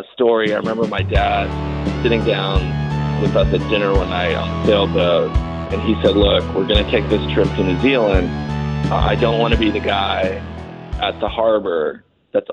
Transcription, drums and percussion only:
0.46 snare medium
0.64 snare medium
0.82 snare medium
0.98 mid tom medium
1.15 kick loud
1.15 closed hi-hat loud
1.51 closed hi-hat medium
1.86 snare loud
1.86 closed hi-hat medium
2.21 closed hi-hat medium
2.56 kick loud
2.56 closed hi-hat loud
2.90 closed hi-hat medium
3.25 snare loud
3.25 closed hi-hat medium
3.43 kick medium
3.60 closed hi-hat medium
3.94 kick loud
3.94 closed hi-hat loud
4.30 closed hi-hat medium
4.64 snare loud
4.64 closed hi-hat medium
5.00 closed hi-hat medium
5.34 kick loud
5.34 closed hi-hat loud
5.70 closed hi-hat medium
6.05 snare loud
6.05 closed hi-hat medium
6.22 kick medium
6.40 closed hi-hat medium
6.75 kick loud
6.75 closed hi-hat loud
7.10 closed hi-hat medium
7.44 snare loud
7.44 closed hi-hat medium
7.79 closed hi-hat medium
8.14 kick loud
8.14 closed hi-hat medium
8.49 closed hi-hat medium
8.83 snare loud
8.83 closed hi-hat loud
9.01 kick medium
9.18 closed hi-hat medium
9.53 kick loud
9.53 closed hi-hat loud
9.88 closed hi-hat medium
10.23 snare loud
10.23 closed hi-hat medium
10.58 closed hi-hat medium
10.93 kick loud
10.93 closed hi-hat medium
11.28 kick medium
11.28 closed hi-hat medium
11.64 snare medium
11.97 mid tom medium
12.15 floor tom medium

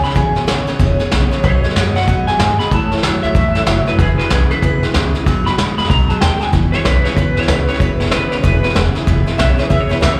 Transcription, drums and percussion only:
0.04 snare soft
0.10 snare soft
0.15 kick loud
0.15 snare soft
0.36 snare soft
0.48 snare loud
0.48 hi-hat pedal medium
0.68 snare soft
0.79 kick loud
0.79 snare soft
1.00 snare soft
1.11 snare loud
1.11 hi-hat pedal loud
1.32 snare soft
1.44 kick loud
1.44 snare soft
1.64 snare soft
1.70 snare soft
1.76 snare loud
1.76 hi-hat pedal medium
1.96 snare soft
2.02 snare soft
2.07 kick loud
2.07 snare soft
2.28 snare soft
2.39 snare loud
2.39 hi-hat pedal medium
2.60 snare soft
2.71 kick loud
2.71 snare soft
2.92 snare soft
2.97 snare soft
3.03 snare loud
3.03 hi-hat pedal medium
3.23 snare soft
3.35 kick loud
3.35 snare soft
3.55 snare soft
3.67 snare loud
3.67 hi-hat pedal medium
3.87 snare soft
3.98 kick loud
3.98 snare soft
4.19 snare soft
4.30 snare loud
4.30 hi-hat pedal medium
4.51 snare soft
4.62 kick loud
4.62 snare soft
4.83 snare soft
4.94 snare loud
4.94 hi-hat pedal medium
5.15 snare soft
5.26 kick loud
5.26 snare soft
5.46 snare soft
5.58 snare loud
5.58 hi-hat pedal medium
5.78 snare soft
5.84 snare soft
5.90 kick loud
5.90 snare soft
6.10 snare soft
6.21 snare loud
6.21 hi-hat pedal loud
6.41 snare soft
6.53 kick loud
6.53 snare soft
6.73 snare soft
6.85 snare loud
6.85 hi-hat pedal loud
7.05 snare soft
7.17 kick loud
7.17 snare soft
7.37 snare soft
7.42 snare soft
7.48 snare loud
7.48 hi-hat pedal loud
7.68 snare soft
7.74 snare soft
7.80 kick loud
7.80 snare soft
8.00 snare soft
8.06 snare soft
8.11 snare loud
8.11 hi-hat pedal medium
8.31 snare soft
8.44 kick loud
8.44 snare soft
8.64 snare soft
8.70 snare soft
8.76 snare loud
8.76 hi-hat pedal medium
8.96 snare soft
9.07 kick loud
9.07 snare soft
9.27 snare soft
9.39 snare loud
9.39 hi-hat pedal medium
9.59 snare soft
9.71 kick loud
9.71 snare soft
9.91 snare soft
10.02 snare loud
10.02 hi-hat pedal loud

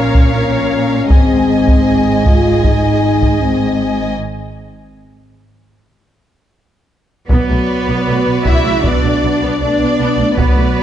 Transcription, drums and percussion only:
0.14 taiko medium
1.10 taiko medium
1.68 taiko medium
2.26 taiko medium
2.64 taiko medium
3.22 taiko medium
7.30 taiko medium
8.46 taiko medium
8.84 taiko medium
10.38 taiko medium

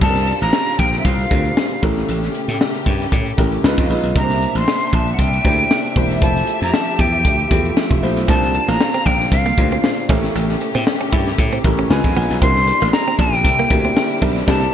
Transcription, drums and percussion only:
0.01 kick loud
0.01 crash medium
0.15 snare soft
0.15 closed hi-hat medium
0.27 closed hi-hat medium
0.41 closed hi-hat soft
0.53 snare loud
0.67 closed hi-hat soft
0.79 kick medium
0.79 closed hi-hat medium
0.93 snare soft
0.93 closed hi-hat soft
1.05 kick loud
1.05 closed hi-hat loud
1.19 closed hi-hat medium
1.31 kick loud
1.31 closed hi-hat medium
1.45 closed hi-hat medium
1.57 snare loud
1.71 closed hi-hat medium
1.83 kick loud
1.83 open hi-hat medium
1.97 snare soft
1.97 closed hi-hat medium
2.09 closed hi-hat medium
2.23 snare soft
2.23 closed hi-hat medium
2.35 closed hi-hat medium
2.48 snare soft
2.48 closed hi-hat soft
2.61 snare loud
2.74 closed hi-hat medium
2.86 kick medium
2.86 closed hi-hat medium
3.00 snare soft
3.00 closed hi-hat soft
3.12 kick loud
3.12 closed hi-hat loud
3.26 closed hi-hat medium
3.38 kick loud
3.38 closed hi-hat medium
3.52 closed hi-hat medium
3.64 snare loud
3.78 kick medium
3.78 closed hi-hat medium
3.90 open hi-hat medium
4.04 closed hi-hat medium
4.16 kick loud
4.16 closed hi-hat medium
4.30 snare soft
4.30 closed hi-hat medium
4.42 closed hi-hat medium
4.55 snare soft
4.55 closed hi-hat soft
4.68 snare loud
4.81 closed hi-hat soft
4.93 kick loud
4.93 closed hi-hat medium
5.07 closed hi-hat soft
5.19 kick medium
5.19 closed hi-hat loud
5.33 closed hi-hat medium
5.45 kick loud
5.45 closed hi-hat medium
5.59 closed hi-hat medium
5.71 snare loud
5.85 closed hi-hat soft
5.96 kick medium
5.96 open hi-hat medium
6.10 snare soft
6.10 closed hi-hat medium
6.22 kick loud
6.22 closed hi-hat medium
6.36 snare soft
6.36 closed hi-hat medium
6.47 closed hi-hat medium
6.61 snare soft
6.61 closed hi-hat medium
6.74 snare loud
6.87 closed hi-hat soft
6.99 kick medium
6.99 closed hi-hat medium
7.12 closed hi-hat soft
7.25 kick medium
7.25 closed hi-hat medium
7.39 closed hi-hat medium
7.51 kick loud
7.51 closed hi-hat medium
7.65 closed hi-hat soft
7.77 snare loud
7.91 kick medium
7.91 closed hi-hat medium
8.03 open hi-hat medium
8.17 snare soft
8.17 closed hi-hat medium
8.28 kick loud
8.28 closed hi-hat medium
8.42 snare soft
8.42 closed hi-hat soft
8.54 closed hi-hat medium
8.68 snare soft
8.68 closed hi-hat soft
8.81 snare loud
8.94 closed hi-hat medium
9.06 kick medium
9.06 closed hi-hat medium
9.20 snare soft
9.20 closed hi-hat soft
9.32 kick loud
9.32 closed hi-hat loud
9.46 closed hi-hat medium
9.58 kick loud
9.58 closed hi-hat medium
9.72 closed hi-hat medium
9.84 snare loud
9.98 closed hi-hat medium
10.09 kick loud
10.09 open hi-hat medium
10.24 snare soft
10.24 closed hi-hat medium
10.35 closed hi-hat medium
10.49 snare soft
10.49 closed hi-hat medium
10.61 closed hi-hat medium
10.75 snare soft
10.75 closed hi-hat medium
10.87 snare loud
11.00 closed hi-hat medium
11.13 kick medium
11.13 closed hi-hat medium
11.27 snare soft
11.27 closed hi-hat soft
11.39 kick loud
11.39 closed hi-hat loud
11.53 closed hi-hat medium
11.64 kick loud
11.64 closed hi-hat medium
11.79 closed hi-hat medium
11.91 snare loud
12.04 kick medium
12.04 closed hi-hat medium
12.16 open hi-hat medium
12.30 snare soft
12.30 closed hi-hat medium
12.42 kick loud
12.42 closed hi-hat medium
12.56 snare soft
12.56 closed hi-hat medium
12.67 closed hi-hat medium
12.81 snare soft
12.81 closed hi-hat soft
12.93 snare loud
13.07 closed hi-hat soft
13.19 kick loud
13.19 closed hi-hat medium
13.33 snare soft
13.33 closed hi-hat soft
13.45 kick loud
13.45 closed hi-hat loud
13.59 closed hi-hat medium
13.71 kick loud
13.71 closed hi-hat medium
13.84 closed hi-hat medium
13.97 snare loud
14.11 closed hi-hat medium
14.22 kick medium
14.22 open hi-hat medium
14.36 snare soft
14.36 closed hi-hat medium
14.48 kick loud
14.48 snare loud
14.48 crash medium

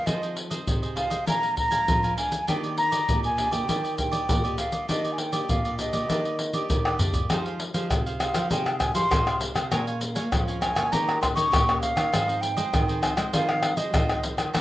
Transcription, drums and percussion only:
0.07 pandeiro medium
0.07 maracas medium
0.07 surdo medium
0.23 pandeiro soft
0.23 maracas soft
0.37 pandeiro medium
0.51 pandeiro medium
0.51 maracas medium
0.67 pandeiro medium
0.67 maracas medium
0.67 surdo medium
0.83 pandeiro soft
0.83 maracas soft
0.97 pandeiro medium
1.11 pandeiro soft
1.11 maracas medium
1.27 pandeiro medium
1.27 maracas medium
1.27 surdo medium
1.43 pandeiro soft
1.43 maracas soft
1.57 pandeiro medium
1.57 surdo medium
1.72 pandeiro soft
1.72 maracas medium
1.88 pandeiro medium
1.88 maracas medium
1.88 surdo loud
2.04 pandeiro soft
2.04 maracas soft
2.18 pandeiro medium
2.32 pandeiro medium
2.32 maracas medium
2.48 pandeiro medium
2.48 maracas medium
2.48 surdo medium
2.64 pandeiro soft
2.64 maracas soft
2.78 pandeiro medium
2.92 pandeiro medium
2.92 maracas medium
3.09 pandeiro medium
3.09 maracas medium
3.09 surdo medium
3.24 pandeiro soft
3.24 maracas soft
3.38 pandeiro medium
3.52 pandeiro medium
3.52 maracas medium
3.69 pandeiro medium
3.69 maracas medium
3.69 surdo medium
3.85 pandeiro soft
3.85 maracas soft
3.98 pandeiro medium
3.98 maracas medium
3.98 surdo medium
4.13 pandeiro medium
4.13 maracas medium
4.29 pandeiro medium
4.29 maracas medium
4.29 surdo loud
4.45 pandeiro soft
4.45 maracas soft
4.58 pandeiro medium
4.58 maracas medium
4.72 pandeiro soft
4.72 maracas medium
4.89 pandeiro medium
4.89 maracas medium
4.89 surdo soft
5.05 pandeiro soft
5.05 maracas soft
5.18 pandeiro medium
5.33 pandeiro medium
5.33 maracas medium
5.49 pandeiro medium
5.49 maracas medium
5.49 surdo medium
5.65 pandeiro soft
5.65 maracas soft
5.79 pandeiro medium
5.79 maracas medium
5.93 pandeiro medium
5.93 maracas medium
6.10 pandeiro medium
6.10 maracas medium
6.10 surdo medium
6.25 pandeiro soft
6.25 maracas soft
6.39 pandeiro medium
6.53 pandeiro soft
6.53 maracas medium
6.70 pandeiro medium
6.70 maracas medium
6.70 surdo medium
6.85 pandeiro soft
6.85 tamborim medium
6.85 maracas soft
6.99 surdo medium
6.99 pandeiro medium
6.99 maracas medium
7.14 pandeiro soft
7.14 maracas medium
7.14 surdo medium
7.30 pandeiro medium
7.30 tamborim medium
7.30 maracas medium
7.30 surdo medium
7.46 pandeiro soft
7.46 maracas soft
7.60 pandeiro medium
7.74 pandeiro medium
7.74 maracas medium
7.91 pandeiro medium
7.91 tamborim medium
7.91 maracas medium
7.91 surdo medium
8.06 pandeiro soft
8.06 maracas soft
8.20 pandeiro medium
8.20 tamborim medium
8.20 maracas medium
8.34 pandeiro medium
8.34 tamborim medium
8.34 maracas medium
8.51 pandeiro medium
8.51 maracas medium
8.51 surdo medium
8.66 pandeiro soft
8.66 tamborim medium
8.66 maracas soft
8.80 pandeiro medium
8.80 tamborim medium
8.80 maracas medium
8.80 surdo medium
8.95 pandeiro medium
8.95 maracas medium
9.11 pandeiro medium
9.11 tamborim medium
9.11 maracas medium
9.11 surdo loud
9.27 pandeiro soft
9.27 tamborim medium
9.27 maracas soft
9.41 pandeiro medium
9.41 maracas medium
9.56 pandeiro medium
9.56 tamborim medium
9.56 maracas medium
9.72 pandeiro medium
9.72 tamborim medium
9.72 maracas medium
9.72 surdo medium
9.87 pandeiro soft
9.87 maracas soft
10.01 pandeiro medium
10.01 maracas medium
10.16 pandeiro medium
10.16 maracas medium
10.32 pandeiro medium
10.32 tamborim medium
10.32 maracas medium
10.32 surdo medium
10.48 pandeiro soft
10.48 maracas soft
10.62 pandeiro medium
10.62 tamborim medium
10.62 maracas medium
10.76 pandeiro medium
10.76 tamborim medium
10.76 maracas medium
10.93 pandeiro medium
10.93 maracas medium
10.93 surdo medium
11.09 pandeiro soft
11.09 tamborim medium
11.09 maracas soft
11.23 pandeiro medium
11.23 tamborim medium
11.23 maracas medium
11.23 surdo medium
11.37 pandeiro medium
11.37 maracas medium
11.53 pandeiro medium
11.53 tamborim medium
11.53 maracas medium
11.53 surdo loud
11.69 pandeiro soft
11.69 tamborim medium
11.69 maracas soft
11.83 pandeiro medium
11.83 maracas medium
11.97 pandeiro medium
11.97 tamborim medium
11.97 maracas medium
12.14 pandeiro medium
12.14 tamborim medium
12.14 maracas medium
12.14 surdo medium
12.29 pandeiro soft
12.29 maracas soft
12.43 pandeiro medium
12.43 maracas medium
12.57 pandeiro medium
12.57 maracas medium
12.74 pandeiro medium
12.74 tamborim medium
12.74 maracas medium
12.74 surdo medium
12.89 pandeiro soft
12.89 maracas soft
13.03 pandeiro medium
13.03 tamborim medium
13.03 maracas medium
13.17 pandeiro medium
13.17 tamborim medium
13.17 maracas medium
13.34 pandeiro medium
13.34 maracas medium
13.34 surdo medium
13.49 pandeiro soft
13.49 tamborim medium
13.49 maracas soft
13.63 pandeiro medium
13.63 tamborim medium
13.77 pandeiro medium
13.77 maracas medium
13.94 pandeiro medium
13.94 tamborim medium
13.94 maracas medium
13.94 surdo loud
14.09 pandeiro soft
14.09 tamborim medium
14.09 maracas soft
14.23 pandeiro medium
14.23 maracas medium
14.38 pandeiro medium
14.38 tamborim medium
14.38 maracas medium
14.55 pandeiro medium
14.55 tamborim medium
14.55 maracas medium
14.55 surdo medium

